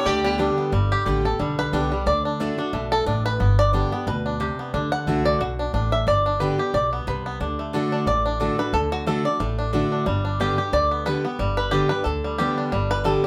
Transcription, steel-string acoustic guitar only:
0.05 D3
0.38 D3 G3 B3 G4
0.72 G2
1.06 D3 G3 B3 G4
1.25 B3 G4
1.39 D3
1.73 D3 G3 B3 G4
1.92 B3 G4
2.06 D3
2.40 D3 A3 D4 F#4
2.58 D4 F#4
2.73 B2
3.06 A2
3.40 G2
3.73 D3 G3 B3 G4
3.92 B3 G4
4.07 B2
4.40 C3
4.74 D3
5.07 D3 A3 D4 F#4
5.40 B2
5.74 A2
6.07 G2
6.40 D3 G3 B3 G4
6.58 B3 G4
6.74 B2
7.07 C3
7.41 D3
7.73 D3 A3 D4 F#4
8.07 A2
8.40 D3 A3 D4 F#4
8.58 D4 F#4
8.74 D3
9.06 D3 A3 D4 F#4
9.25 D4 F#4
9.40 A2
9.73 D3 A3 D4 F#4
10.06 G2
10.40 D3 G3 B3 G4
10.58 B3 G4
10.73 D3
11.06 D3 G3 B3 G4
11.24 B3 G4
11.39 G2
11.72 D3 G3 B3 G4
11.91 B3 G4
12.05 D3
12.39 D3 G3 B3 G4
12.72 G2
13.04 D3 G3 B3 G4

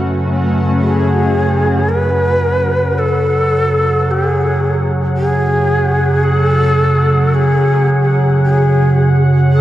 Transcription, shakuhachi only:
0.82 G#4
1.89 B4
2.98 A4
4.11 G4
4.27 G#4
5.17 G#4
6.24 A4
7.34 G#4
8.44 G#4
9.52 A4

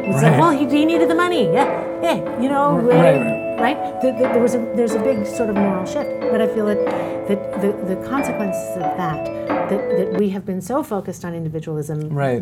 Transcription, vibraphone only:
0.04 A3 E5
0.25 D5
0.71 C5
0.91 B4
1.13 A4
1.35 B4
1.57 C5
2.91 D5
3.15 E5
3.58 F#5
4.01 E5
4.17 D5
4.24 C5
4.89 A4
5.12 C5
5.33 E5
5.56 D5
6.01 C5
6.22 B4
6.44 A4
6.67 B4
6.80 D5
6.88 C5
8.18 D5
8.40 E5
8.81 F#5
9.13 E5
9.25 D5
9.47 C5
9.79 B4
9.90 A4
10.12 A4

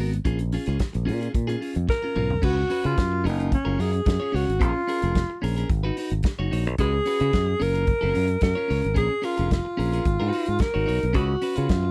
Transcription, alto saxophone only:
1.90 A#4
2.44 F#4
2.86 F4
3.27 D#4
3.54 C#4
3.81 G#4
4.35 F#4
4.63 F4
6.80 G#4
7.62 A#4
8.43 A#4
8.97 G#4
9.25 F4
9.53 F4
10.61 A#4
11.15 F#4
11.57 F4

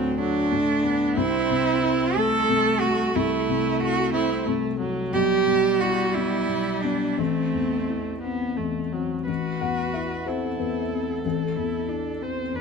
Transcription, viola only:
Already playing: F#3
0.18 F#3
0.51 A3
0.83 B3
1.16 C4
2.17 A3
3.16 A3
4.14 C4
4.47 A3
4.79 F#3
5.13 G3
7.18 A3
8.22 B3
8.57 A3
8.92 F#3
9.28 B4
10.27 A4
12.23 C5
12.55 B4

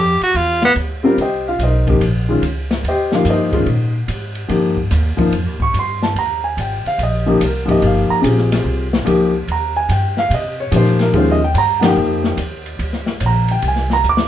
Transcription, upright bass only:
Already playing: F2
0.21 muted upright bass stroke
0.34 E2
0.75 D2
1.17 C2
1.59 B1
2.00 A#1
2.42 C#2
2.84 D#2
3.25 G2
3.66 A#2
4.08 G#2
4.49 G2
4.91 D#2
5.18 muted upright bass stroke
5.31 F2
5.46 D#2
5.59 C2
5.74 G2
6.15 D#2
6.57 G#1
6.85 muted upright bass stroke
6.98 A#1
7.41 C2
7.82 G1
8.10 muted upright bass stroke
8.23 A#1
8.64 C2
9.06 C#2
9.48 D#2
9.89 G2
10.30 C3
10.72 A#2
11.13 D#2
11.54 G2
11.96 F2
12.37 D#2
12.79 D2
13.20 A#1
13.63 C2
14.04 D2

